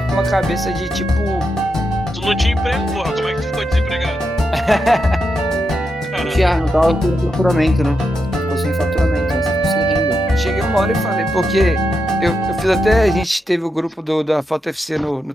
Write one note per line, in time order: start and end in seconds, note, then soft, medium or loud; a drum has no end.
0.00 0.34 B1 medium
0.00 0.41 B2 medium
0.00 0.11 B4 soft
0.00 0.10 D5 medium
0.00 0.10 E5 loud
0.09 0.31 B3 medium
0.09 0.31 D4 soft
0.09 0.26 E4 medium
0.09 0.26 G#4 medium
0.09 0.31 G#4 medium
0.09 0.27 B4 medium
0.09 0.45 D5 medium
0.09 0.25 D5 medium
0.09 pandeiro medium
0.09 tamborim medium
0.25 0.43 G#4 soft
0.25 0.43 B4 soft
0.25 0.42 D5 soft
0.25 pandeiro medium
0.25 shaker medium
0.25 surdo soft
0.43 0.99 A1 loud
0.43 1.07 A2 medium
0.43 0.75 G3 medium
0.43 0.75 C#4 medium
0.43 0.76 E4 medium
0.43 0.59 G4 medium
0.43 0.60 A4 medium
0.43 1.75 C#5 medium
0.43 0.60 C#5 medium
0.43 0.60 G5 medium
0.43 pandeiro medium
0.43 tamborim medium
0.43 shaker medium
0.43 surdo medium
0.60 0.76 A4 soft
0.60 0.77 C#5 soft
0.60 0.76 G5 soft
0.60 pandeiro soft
0.60 shaker soft
0.75 muted cavaquinho stroke soft
0.75 pandeiro medium
0.75 surdo soft
0.91 1.37 G3 medium
0.91 1.37 C#4 medium
0.91 1.37 E4 medium
0.91 pandeiro medium
0.91 tamborim medium
0.91 shaker medium
0.91 surdo soft
1.09 1.65 A1 medium
1.09 1.72 E3 soft
1.09 pandeiro medium
1.09 tamborim medium
1.09 shaker medium
1.09 surdo loud
1.26 1.41 A4 soft
1.26 1.41 C#5 soft
1.26 1.42 G5 soft
1.26 pandeiro soft
1.26 shaker soft
1.41 1.61 G3 medium
1.41 1.61 C#4 medium
1.41 1.62 E4 medium
1.41 1.57 G4 soft
1.41 1.57 A4 soft
1.41 1.57 C#5 soft
1.41 1.56 G5 medium
1.41 pandeiro medium
1.41 tamborim medium
1.57 1.74 A4 medium
1.57 1.74 C#5 medium
1.57 1.73 G5 medium
1.57 pandeiro medium
1.57 tamborim medium
1.57 shaker medium
1.74 2.03 A1 loud
1.74 2.38 A2 medium
1.74 2.20 G3 medium
1.74 2.20 C#4 medium
1.74 2.20 E4 medium
1.74 1.90 G4 medium
1.74 1.90 A4 medium
1.74 1.91 C#5 medium
1.74 1.90 G5 medium
1.74 pandeiro medium
1.74 shaker medium
1.74 surdo medium
1.91 2.06 A4 soft
1.91 2.06 C#5 soft
1.91 2.06 G5 soft
1.91 pandeiro soft
1.91 shaker soft
1.91 surdo soft
2.06 2.36 A1 medium
2.06 muted cavaquinho stroke soft
2.06 pandeiro medium
2.06 tamborim medium
2.22 2.68 G3 medium
2.22 2.68 C#4 medium
2.22 2.69 E4 medium
2.22 2.56 A4 soft
2.22 2.56 C#5 medium
2.22 2.55 G5 medium
2.22 pandeiro medium
2.22 shaker medium
2.22 surdo soft
2.40 2.97 E2 medium
2.40 3.04 E3 medium
2.40 pandeiro medium
2.40 tamborim medium
2.40 shaker medium
2.40 surdo loud
2.57 2.71 A4 soft
2.57 2.72 C#5 soft
2.57 2.72 G5 soft
2.57 pandeiro soft
2.57 tamborim medium
2.57 shaker soft
2.72 2.93 G3 medium
2.72 2.94 C#4 medium
2.72 2.94 E4 medium
2.72 2.88 G4 medium
2.72 2.88 A4 medium
2.72 2.88 C#5 medium
2.72 2.87 G5 medium
2.72 pandeiro medium
2.72 tamborim medium
2.72 shaker medium
2.88 3.06 A4 soft
2.88 3.05 C#5 soft
2.88 3.04 G5 soft
2.88 pandeiro medium
2.88 shaker medium
2.88 surdo soft
3.05 3.62 D2 medium
3.05 3.69 D3 medium
3.05 3.26 C4 medium
3.05 3.22 D4 medium
3.05 3.26 F4 medium
3.05 3.22 A4 medium
3.05 3.27 A4 medium
3.05 3.43 A4 medium
3.05 3.22 C5 medium
3.05 3.23 F5 medium
3.05 pandeiro medium
3.05 tamborim medium
3.05 shaker medium
3.05 surdo medium
3.22 3.38 A4 soft
3.22 3.39 C5 soft
3.22 3.39 F5 soft
3.22 pandeiro soft
3.22 shaker soft
3.37 3.70 C4 soft
3.37 3.70 F4 medium
3.37 3.70 A4 medium
3.37 4.06 C5 loud
3.37 muted cavaquinho stroke soft
3.37 pandeiro medium
3.37 surdo soft
3.53 pandeiro medium
3.53 tamborim medium
3.53 shaker medium
3.53 surdo soft
3.72 4.29 D2 medium
3.72 4.35 A2 medium
3.72 pandeiro medium
3.72 tamborim medium
3.72 shaker medium
3.72 surdo loud
3.89 4.17 C4 medium
3.89 4.17 F4 medium
3.89 4.17 A4 medium
3.89 4.04 A4 soft
3.89 4.05 C5 soft
3.89 4.04 F5 medium
3.89 pandeiro soft
3.89 shaker soft
4.05 4.21 D4 soft
4.05 4.21 A4 medium
4.05 4.20 C5 medium
4.05 4.41 D5 medium
4.05 4.19 F5 medium
4.05 pandeiro medium
4.05 tamborim medium
4.20 4.65 A#3 medium
4.20 4.65 F4 medium
4.20 4.65 A4 medium
4.20 4.37 A4 medium
4.20 4.37 C5 medium
4.20 4.36 F5 medium
4.20 pandeiro medium
4.20 tamborim medium
4.20 shaker medium
4.38 4.66 D2 loud
4.38 5.00 D3 medium
4.38 4.53 A4 medium
4.38 4.54 D5 medium
4.38 4.54 F5 medium
4.38 4.74 F5 loud
4.38 4.54 A#5 medium
4.38 pandeiro medium
4.38 shaker medium
4.38 surdo medium
4.55 4.71 D5 soft
4.55 4.71 F5 soft
4.55 4.70 A#5 medium
4.55 pandeiro soft
4.55 shaker soft
4.55 surdo soft
4.70 4.99 D2 medium
4.70 5.15 A#3 medium
4.70 5.15 F4 medium
4.70 5.15 A4 medium
4.70 4.81 E5 loud
4.70 muted cavaquinho stroke soft
4.70 pandeiro medium
4.70 tamborim medium
4.70 shaker medium
4.79 4.89 D5 medium
4.86 5.19 D5 medium
4.86 5.39 E5 loud
4.86 5.18 A#5 medium
4.86 pandeiro medium
4.86 shaker medium
4.86 surdo soft
5.03 5.60 F2 medium
5.03 5.66 D3 medium
5.03 pandeiro medium
5.03 tamborim medium
5.03 shaker medium
5.03 surdo medium
5.21 5.48 A#3 medium
5.21 5.48 F4 medium
5.21 5.48 A4 medium
5.21 5.36 D5 soft
5.21 5.36 F5 soft
5.21 5.36 A#5 medium
5.21 pandeiro soft
5.21 tamborim medium
5.21 shaker soft
5.36 5.52 A4 medium
5.36 5.52 D5 medium
5.36 5.70 D5 loud
5.36 5.52 F5 medium
5.36 5.51 A#5 medium
5.36 pandeiro medium
5.36 tamborim medium
5.36 shaker medium
5.51 5.97 B3 medium
5.51 5.97 F4 medium
5.51 5.97 G4 medium
5.51 5.69 D5 soft
5.51 5.68 F5 soft
5.51 5.68 A#5 soft
5.51 pandeiro medium
5.51 shaker medium
5.51 surdo soft
5.69 6.25 D2 loud
5.69 6.32 D3 medium
5.69 5.85 D4 medium
5.69 5.85 G4 medium
5.69 5.85 B4 medium
5.69 6.98 B4 medium
5.69 5.85 F5 medium
5.69 pandeiro medium
5.69 tamborim medium
5.69 shaker medium
5.69 surdo medium
5.86 6.01 G4 soft
5.86 6.01 F5 soft
5.86 pandeiro soft
5.86 shaker soft
6.02 muted cavaquinho stroke soft
6.02 pandeiro medium
6.02 shaker medium
6.18 6.79 B3 medium
6.18 6.79 F4 medium
6.18 6.79 G4 medium
6.18 pandeiro medium
6.18 tamborim medium
6.18 shaker medium
6.18 surdo soft
6.35 6.91 B1 medium
6.35 6.98 D3 medium
6.35 pandeiro medium
6.35 tamborim medium
6.35 shaker medium
6.35 surdo loud
6.52 6.66 G4 soft
6.52 6.67 B4 soft
6.52 6.67 F5 medium
6.52 pandeiro soft
6.52 shaker soft
6.67 6.83 D4 medium
6.67 6.83 G4 medium
6.67 6.83 B4 medium
6.67 6.81 F5 medium
6.67 pandeiro medium
6.67 tamborim medium
6.82 7.28 G3 medium
6.82 7.29 A#3 medium
6.82 7.29 E4 medium
6.82 7.00 G4 medium
6.82 6.99 B4 medium
6.82 6.99 F5 medium
6.82 pandeiro medium
6.82 tamborim medium
6.82 shaker medium
7.01 7.29 C2 medium
7.01 7.64 C3 medium
7.01 7.16 E4 medium
7.01 7.17 A#4 medium
7.01 7.17 C5 medium
7.01 7.16 E5 medium
7.01 pandeiro medium
7.01 shaker medium
7.01 surdo medium
7.18 7.33 A#4 soft
7.18 7.33 C5 soft
7.18 7.33 E5 medium
7.18 pandeiro soft
7.18 shaker soft
7.18 surdo soft
7.33 7.62 C2 medium
7.33 7.76 G3 medium
7.33 7.76 A#3 medium
7.33 7.77 E4 medium
7.33 muted cavaquinho stroke soft
7.33 pandeiro medium
7.33 tamborim medium
7.48 7.82 A#4 medium
7.48 7.82 C5 medium
7.48 7.81 E5 medium
7.48 pandeiro medium
7.48 shaker medium
7.48 surdo soft
7.67 8.23 C2 medium
7.67 8.29 G2 medium
7.67 pandeiro medium
7.67 tamborim medium
7.67 shaker medium
7.67 surdo loud
7.83 7.98 A#4 soft
7.83 7.99 C5 soft
7.83 7.98 E5 soft
7.83 pandeiro soft
7.83 tamborim medium
7.83 shaker soft
7.99 8.27 G3 medium
7.99 8.27 A#3 medium
7.99 8.14 E4 medium
7.99 8.28 E4 medium
7.99 8.15 A#4 medium
7.99 8.14 C5 medium
7.99 8.12 E5 medium
7.99 pandeiro medium
7.99 tamborim medium
8.14 8.31 A#4 soft
8.14 8.31 C5 soft
8.14 8.30 E5 soft
8.14 pandeiro medium
8.14 shaker medium
8.14 surdo soft
8.32 8.88 F2 loud
8.32 8.95 F3 medium
8.32 8.63 C4 medium
8.32 8.47 D4 medium
8.32 8.64 D4 medium
8.32 8.48 A4 medium
8.32 8.66 A4 loud
8.32 8.64 A4 medium
8.32 8.48 D5 medium
8.32 8.47 F5 medium
8.32 pandeiro medium
8.32 tamborim medium
8.32 shaker medium
8.32 surdo medium
8.48 8.63 A4 soft
8.48 8.64 D5 soft
8.48 8.64 F5 soft
8.48 pandeiro soft
8.48 shaker soft
8.64 9.31 C5 loud
8.64 muted cavaquinho stroke soft
8.64 pandeiro medium
8.80 9.09 C4 medium
8.80 9.09 D4 medium
8.80 9.09 A4 medium
8.80 pandeiro medium
8.80 tamborim medium
8.80 shaker medium
8.80 surdo soft
8.98 9.54 F2 loud
8.98 9.61 C3 medium
8.98 pandeiro medium
8.98 tamborim medium
8.98 shaker medium
8.98 surdo medium
9.14 9.43 C4 medium
9.14 9.43 D4 medium
9.14 9.29 A4 soft
9.14 9.43 A4 medium
9.14 9.29 D5 soft
9.14 9.29 F5 medium
9.14 pandeiro soft
9.14 shaker soft
9.29 9.45 D4 soft
9.29 9.46 A4 medium
9.29 10.29 D5 loud
9.29 9.45 D5 medium
9.29 9.44 F5 medium
9.29 pandeiro medium
9.29 tamborim medium
9.29 shaker medium
9.45 10.07 F3 medium
9.45 10.07 B3 medium
9.45 10.08 D4 medium
9.45 9.62 A4 medium
9.45 9.62 D5 medium
9.45 9.61 F5 medium
9.45 pandeiro medium
9.45 tamborim medium
9.45 shaker medium
9.63 9.91 G2 loud
9.63 10.26 G2 medium
9.63 9.78 D4 medium
9.63 9.79 G4 medium
9.63 9.79 B4 medium
9.63 9.78 F5 medium
9.63 pandeiro medium
9.63 shaker medium
9.63 surdo medium
9.80 9.94 G4 soft
9.80 9.94 B4 soft
9.80 9.95 F5 medium
9.80 pandeiro soft
9.80 shaker soft
9.80 surdo soft
9.95 10.24 G2 medium
9.95 muted cavaquinho stroke soft
9.95 pandeiro medium
9.95 tamborim medium
10.10 10.40 F3 medium
10.10 10.40 B3 medium
10.10 10.40 D4 medium
10.10 10.44 G4 soft
10.10 10.44 B4 medium
10.10 10.43 F5 medium
10.10 pandeiro medium
10.10 shaker medium
10.10 surdo soft
10.28 10.85 G2 medium
10.28 10.92 D3 medium
10.28 10.62 B4 loud
10.28 pandeiro medium
10.28 tamborim medium
10.28 shaker medium
10.28 surdo loud
10.45 10.73 F3 medium
10.45 10.74 B3 medium
10.45 10.74 D4 medium
10.45 10.60 G4 soft
10.45 10.60 B4 soft
10.45 10.60 F5 soft
10.45 pandeiro soft
10.45 tamborim medium
10.45 shaker soft
10.60 10.76 D4 medium
10.60 10.77 G4 medium
10.60 10.76 B4 medium
10.60 13.23 C#5 loud
10.60 10.75 F5 medium
10.60 pandeiro medium
10.60 tamborim medium
10.60 shaker medium
10.76 11.38 G3 medium
10.76 11.38 C#4 medium
10.76 11.38 E4 medium
10.76 10.93 G4 soft
10.76 10.93 B4 soft
10.76 10.93 F5 soft
10.76 pandeiro medium
10.76 shaker medium
10.76 surdo soft
10.94 11.57 A2 medium
10.94 11.51 A2 loud
10.94 11.10 G4 medium
10.94 11.10 A4 medium
10.94 11.10 C#5 medium
10.94 11.10 G5 medium
10.94 pandeiro medium
10.94 tamborim medium
10.94 shaker medium
10.94 surdo medium
11.11 11.25 A4 soft
11.11 11.26 C#5 soft
11.11 11.26 G5 soft
11.11 pandeiro soft
11.11 shaker soft
11.26 muted cavaquinho stroke soft
11.26 pandeiro medium
11.26 shaker medium
11.26 surdo soft
11.43 11.71 G3 medium
11.43 11.71 C#4 medium
11.43 11.71 E4 medium
11.43 pandeiro medium
11.43 tamborim medium
11.43 shaker medium
11.43 surdo soft
11.60 12.16 A2 medium
11.60 12.23 E3 medium
11.60 pandeiro medium
11.60 tamborim medium
11.60 shaker medium
11.60 surdo loud
11.76 12.05 G3 medium
11.76 12.05 C#4 medium
11.76 12.05 E4 medium
11.76 11.91 A4 soft
11.76 11.92 C#5 soft
11.76 11.91 G5 soft
11.76 pandeiro soft
11.76 shaker soft
11.91 12.07 G4 medium
11.91 12.08 A4 soft
11.91 12.07 C#5 medium
11.91 12.06 G5 soft
11.91 pandeiro medium
11.91 tamborim medium
11.91 shaker medium
12.07 12.20 G3 medium
12.07 12.20 C#4 medium
12.07 12.20 E4 medium
12.07 12.24 A4 medium
12.07 12.24 C#5 medium
12.07 12.23 G5 medium
12.07 pandeiro medium
12.07 tamborim medium
12.07 shaker medium
12.24 12.88 A2 medium
12.24 12.54 A2 medium
12.24 12.57 G3 medium
12.24 12.57 C#4 medium
12.24 12.57 E4 medium
12.24 12.40 G4 medium
12.24 12.41 A4 medium
12.24 12.41 C#5 medium
12.24 12.40 G5 medium
12.24 pandeiro medium
12.24 shaker medium
12.24 surdo medium
12.42 12.57 A4 soft
12.42 12.57 C#5 soft
12.42 12.57 G5 medium
12.42 pandeiro soft
12.42 shaker soft
12.42 surdo soft
12.57 12.88 G1 medium
12.57 muted cavaquinho stroke soft
12.57 pandeiro medium
12.57 tamborim medium
12.57 shaker medium
12.72 13.02 G3 medium
12.72 13.02 C#4 medium
12.72 13.02 E4 medium
12.72 13.06 A4 medium
12.72 13.06 C#5 medium
12.72 13.05 G5 medium
12.72 pandeiro medium
12.72 shaker medium
12.72 surdo soft
12.91 13.21 A1 medium
12.91 13.23 E3 medium
12.91 pandeiro medium
12.91 tamborim medium
12.91 shaker medium
12.91 surdo medium
13.08 13.23 G3 medium
13.08 13.23 C#4 medium
13.08 13.23 E4 medium
13.08 13.22 A4 soft
13.08 13.23 C#5 soft
13.08 13.23 G5 soft
13.08 pandeiro soft
13.08 tamborim medium
13.08 shaker soft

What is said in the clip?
com uma cabeça de tipo, Tu não tinha emprego, porra. Como é que tu ficou desempregado? Não, tinha, não tava tendo faturamento, né? Você ficou sem faturamento, né? Você ficou sem renda. Cheguei uma hora e falei, porque eu, eu fiz até, a gente teve o grupo do, da Foto FC no, no